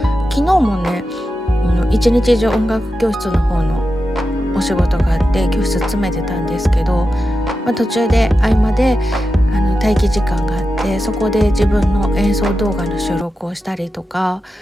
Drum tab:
HH |------------------------|---------o--------------|------------------------|------------------------|
CP |------------x-----------|------------x-----------|------------x-----------|------------x-----------|
BD |------------------------|------------------------|o--------------------o--|o--o--------------------|

HH |------------------------|------------------------|x--x--x--x--x--xxxx--x--|x--x--x--x--x--xxxx--x--|
CP |------------x-----------|------------x-----------|------------x-----------|------------x-----------|
BD |o--------------------o--|o--o-----------o--------|o--------------------o--|o--o--------------------|